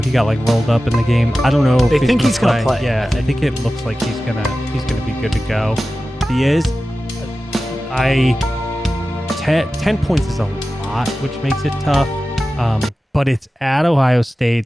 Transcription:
0.00 0.87 D2 medium
0.00 3.07 D3 medium
0.00 3.08 D3 medium
0.00 3.08 A3 medium
0.00 3.08 F4 medium
0.00 ride medium
0.00 tambourine soft
0.47 1.32 D4 soft
0.47 1.33 F4 soft
0.47 1.33 A4 medium
0.47 snare loud
0.47 ride medium
0.47 tambourine medium
0.91 1.75 D2 medium
0.91 1.38 C5 medium
0.91 ride medium
0.91 tambourine soft
1.35 2.21 D4 soft
1.35 2.21 F4 medium
1.35 2.21 A4 medium
1.35 1.78 D5 loud
1.35 kick medium
1.35 ride medium
1.35 tambourine soft
1.79 2.64 A1 medium
1.79 2.25 C5 loud
1.79 kick loud
1.79 ride medium
1.79 tambourine soft
2.22 2.87 D5 medium
2.22 snare loud
2.22 ride medium
2.22 tambourine medium
2.47 snare soft
2.67 3.08 G1 medium
2.67 ride medium
2.67 tambourine soft
3.11 4.40 C2 medium
3.11 6.61 C3 medium
3.11 6.61 D#3 medium
3.11 6.61 C4 medium
3.11 6.61 G4 medium
3.11 kick loud
3.11 ride medium
3.11 tambourine soft
3.56 ride medium
3.56 tambourine medium
3.79 ride medium
4.00 4.86 C4 medium
4.00 4.86 D#4 soft
4.00 4.86 G4 medium
4.00 snare loud
4.00 ride medium
4.00 tambourine medium
4.44 5.28 C2 loud
4.44 4.57 C5 loud
4.44 ride medium
4.44 tambourine soft
4.67 ride soft
4.88 5.74 C4 soft
4.88 5.74 D#4 soft
4.88 5.74 G4 medium
4.88 kick medium
4.88 ride medium
4.88 tambourine soft
5.33 6.17 G1 medium
5.33 kick loud
5.33 ride medium
5.33 tambourine soft
5.76 snare loud
5.76 ride medium
5.76 tambourine medium
6.21 6.62 F1 medium
6.21 6.63 A#4 loud
6.21 kick loud
6.21 ride medium
6.21 tambourine medium
6.63 7.93 A#1 loud
6.63 12.89 D3 medium
6.63 12.89 A#3 medium
6.63 10.14 A#3 medium
6.63 10.14 F4 medium
6.63 kick loud
6.63 ride medium
6.63 tambourine soft
7.09 ride medium
7.09 tambourine medium
7.53 8.39 F4 soft
7.53 8.39 A#4 soft
7.53 8.39 D5 medium
7.53 snare loud
7.53 ride medium
7.53 tambourine medium
7.97 8.81 A#1 medium
7.97 8.44 G4 medium
7.97 ride medium
8.41 9.27 F4 medium
8.41 9.27 A#4 soft
8.41 9.26 A#4 medium
8.41 9.27 D5 medium
8.41 kick medium
8.41 ride medium
8.41 tambourine soft
8.85 9.69 F2 medium
8.85 kick loud
8.85 ride medium
8.85 tambourine soft
9.28 9.92 D5 medium
9.28 snare loud
9.28 ride medium
9.28 tambourine medium
9.72 10.14 D2 medium
9.72 ride medium
9.72 tambourine soft
10.17 11.46 G1 medium
10.17 12.89 G3 medium
10.17 12.89 G4 medium
10.17 kick loud
10.17 ride medium
10.62 ride medium
10.62 tambourine soft
10.84 ride soft
11.05 11.91 G4 soft
11.05 11.92 A#4 soft
11.05 11.92 D5 medium
11.05 snare loud
11.05 ride medium
11.05 tambourine medium
11.50 12.34 G1 loud
11.50 11.96 G4 medium
11.50 ride medium
11.50 tambourine soft
11.72 ride soft
11.94 12.80 A#3 soft
11.94 12.80 G4 medium
11.94 12.40 A#4 loud
11.94 12.80 D5 medium
11.94 kick medium
11.94 ride medium
11.94 tambourine soft
12.38 12.89 D2 medium
12.38 12.52 A4 medium
12.38 kick medium
12.38 ride medium
12.38 tambourine soft
12.81 12.89 A#4 medium
12.81 snare loud
12.81 ride medium
12.81 tambourine medium

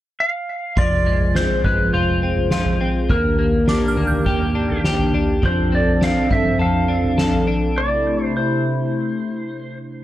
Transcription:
0.20 0.80 F5 medium
0.77 1.46 F1 loud
0.77 3.10 F3 medium
0.77 3.08 F3 medium
0.77 3.08 F4 medium
0.77 3.08 G#4 medium
0.77 3.08 C5 medium
0.77 1.38 D5 medium
0.77 2.56 C6 soft
0.77 kick loud
0.77 floor tom medium
1.06 1.64 G#3 medium
1.21 floor tom medium
1.35 2.22 C4 soft
1.35 1.64 C5 medium
1.35 snare loud
1.64 1.92 G1 medium
1.64 3.09 G#3 medium
1.64 1.93 B4 medium
1.64 kick medium
1.79 floor tom medium
1.93 2.77 F1 medium
1.93 2.50 F4 medium
1.93 3.06 C5 medium
2.23 2.80 C4 medium
2.37 floor tom medium
2.51 3.16 F4 medium
2.51 snare medium
2.66 floor tom medium
2.81 3.16 C4 medium
3.09 3.79 D#2 loud
3.09 5.41 D#3 medium
3.09 3.37 A#3 medium
3.09 5.41 A#3 medium
3.09 10.03 D4 medium
3.09 5.41 G4 medium
3.09 4.81 A#4 medium
3.09 kick medium
3.09 floor tom medium
3.39 3.96 A#3 soft
3.53 floor tom medium
3.68 4.55 D4 medium
3.68 5.47 D6 soft
3.68 snare loud
3.88 5.64 F6 soft
3.97 4.25 D2 medium
3.97 5.49 A#3 medium
4.07 5.81 G6 soft
4.12 floor tom medium
4.26 5.10 D#2 medium
4.26 4.84 G4 medium
4.26 kick medium
4.55 5.14 D4 medium
4.70 floor tom medium
4.84 5.49 G4 medium
4.84 snare loud
4.99 floor tom medium
5.14 5.42 D#2 medium
5.14 5.75 D4 medium
5.43 6.12 F2 loud
5.43 7.77 F3 medium
5.43 7.74 F3 medium
5.43 7.74 C4 medium
5.43 7.75 A4 medium
5.43 5.74 C5 medium
5.43 kick medium
5.43 floor tom loud
5.72 6.30 C4 medium
5.72 6.04 D5 medium
5.87 floor tom medium
6.01 6.88 D4 medium
6.01 6.32 F5 medium
6.01 snare loud
6.31 6.59 G2 medium
6.31 8.32 C4 medium
6.31 6.61 E5 medium
6.31 kick medium
6.46 floor tom medium
6.59 7.43 F2 medium
6.59 7.17 A4 medium
6.59 7.44 F5 medium
6.88 7.47 D4 medium
7.04 floor tom medium
7.18 8.32 A4 medium
7.18 snare loud
7.33 floor tom medium
7.47 8.32 D4 medium
7.77 10.03 C3 medium
7.77 10.03 A3 medium
7.77 10.03 E4 loud
7.77 8.24 D5 medium
8.24 8.36 C5 medium
8.37 9.77 C5 medium

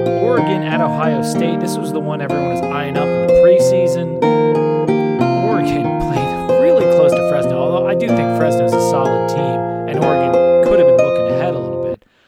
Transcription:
0.00 0.34 A#2 medium
0.00 0.38 F3 medium
0.00 0.36 G4 loud
0.06 0.38 F4 medium
0.37 2.26 D#3 medium
0.37 2.30 D#4 medium
0.71 1.02 A#3 soft
1.03 1.34 A#3 soft
1.35 2.27 G3 medium
1.35 2.31 A#3 soft
2.29 4.23 F2 medium
2.29 2.62 F4 medium
2.63 2.94 G#4 medium
2.95 6.45 F3 medium
2.95 3.27 G#4 medium
3.28 4.22 C5 loud
3.59 4.22 C3 medium
4.22 5.18 D#3 medium
4.22 4.86 A#3 soft
4.22 4.54 A#4 medium
4.55 4.87 G#4 medium
4.87 6.16 A#3 medium
4.87 5.20 G4 medium
5.19 5.51 C3 medium
5.19 6.16 F4 medium
5.51 5.83 D3 medium
5.84 6.16 D#3 medium
6.15 8.07 F2 medium
6.15 7.12 G#4 loud
6.49 6.79 C5 medium
6.80 8.08 F3 medium
6.80 7.12 C5 medium
7.12 8.08 D#5 loud
7.44 8.08 C3 medium
8.08 9.97 A#2 medium
8.08 8.71 F3 soft
8.08 10.02 A#3 soft
8.08 9.05 F4 medium
8.08 8.40 D5 medium
8.41 8.72 C5 medium
8.72 9.37 F3 medium
8.72 9.69 A#4 medium
9.05 9.93 G#4 medium
9.37 10.02 F3 medium
9.94 10.01 G4 medium
10.01 11.94 F2 medium
10.01 10.65 F3 soft
10.01 11.94 F4 soft
10.01 10.98 G#4 medium
10.33 10.65 C5 medium
10.65 11.94 F3 medium
10.65 10.98 C5 medium
10.99 11.94 D#5 loud
11.29 11.94 C3 medium

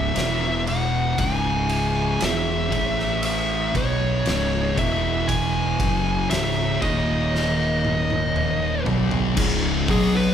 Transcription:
0.00 0.12 C#1 loud
0.00 0.13 C#2 medium
0.00 0.13 G#2 medium
0.00 0.14 C#3 medium
0.00 0.14 C#4 medium
0.00 0.15 G#4 medium
0.00 0.14 E5 medium
0.00 0.63 E5 loud
0.14 1.14 E1 medium
0.14 1.16 E2 medium
0.14 1.17 B2 medium
0.14 1.17 E3 loud
0.14 1.17 E4 medium
0.14 1.17 B4 medium
0.14 1.17 F#5 medium
0.14 snare medium
0.14 ride medium
0.67 1.19 F#5 loud
0.67 ride medium
1.18 2.17 C#1 loud
1.18 2.19 C#2 loud
1.18 2.20 G#2 loud
1.18 2.20 C#3 loud
1.18 2.72 C#4 medium
1.18 2.71 G#4 medium
1.18 2.72 E5 medium
1.18 2.25 G#5 medium
1.18 kick loud
1.18 ride medium
1.69 ride medium
2.21 2.69 E1 medium
2.21 2.73 E2 loud
2.21 2.73 B2 loud
2.21 2.73 E3 loud
2.21 3.24 E5 medium
2.21 snare loud
2.21 ride loud
2.72 3.71 A1 medium
2.72 3.74 A2 medium
2.72 3.74 E3 medium
2.72 3.75 A3 medium
2.72 3.75 A3 loud
2.72 3.74 E4 medium
2.72 3.75 B4 medium
2.72 kick medium
2.72 ride medium
3.00 snare soft
3.23 3.76 E5 medium
3.23 ride loud
3.75 4.23 B1 medium
3.75 4.25 B2 medium
3.75 4.25 F#3 medium
3.75 4.26 B3 medium
3.75 4.77 C#4 medium
3.75 4.77 G#4 medium
3.75 4.78 C#5 medium
3.75 4.77 D#5 medium
3.75 kick loud
3.75 ride medium
4.26 4.74 C#1 medium
4.26 4.76 C#2 medium
4.26 4.77 G#2 loud
4.26 4.77 C#3 loud
4.26 snare loud
4.26 ride medium
4.78 5.76 E1 medium
4.78 5.79 E2 loud
4.78 5.79 B2 loud
4.78 5.79 E3 loud
4.78 5.80 E4 medium
4.78 5.80 B4 medium
4.78 5.31 E5 medium
4.78 5.80 F#5 medium
4.78 kick loud
4.78 ride medium
5.28 6.34 G#5 loud
5.28 kick loud
5.28 ride medium
5.80 6.28 F#1 medium
5.80 6.30 F#2 medium
5.80 6.30 C#3 medium
5.80 6.30 F#3 medium
5.80 6.82 C#4 medium
5.80 6.82 G#4 medium
5.80 9.35 C#5 loud
5.80 kick loud
5.80 ride medium
6.30 6.79 C#1 medium
6.30 6.81 C#2 medium
6.30 6.82 G#2 medium
6.30 6.82 C#3 loud
6.30 6.82 E5 medium
6.30 snare loud
6.30 ride loud
6.82 8.83 D#1 medium
6.82 8.85 D#2 medium
6.82 8.86 A#2 medium
6.82 8.86 D#3 loud
6.82 8.87 D#4 medium
6.82 8.87 A#4 medium
6.82 8.83 D#5 medium
6.82 kick medium
6.82 ride medium
7.35 snare medium
7.85 high tom medium
8.10 high tom medium
8.36 mid tom medium
8.86 9.34 B1 medium
8.86 9.36 B2 loud
8.86 9.36 F#3 loud
8.86 9.36 B3 loud
8.86 floor tom loud
9.11 floor tom medium
9.36 9.85 C#1 loud
9.36 9.87 C#2 loud
9.36 9.87 G#2 loud
9.36 9.87 C#3 loud
9.36 kick loud
9.36 crash loud
9.88 10.34 B1 medium
9.88 10.34 B2 medium
9.88 10.34 F#3 loud
9.88 10.34 B3 loud
9.88 10.34 B3 medium
9.88 10.34 F#4 medium
9.88 10.15 G#4 medium
9.88 10.34 C#5 medium
9.88 kick loud
9.88 open hi-hat medium
10.16 10.34 B4 loud

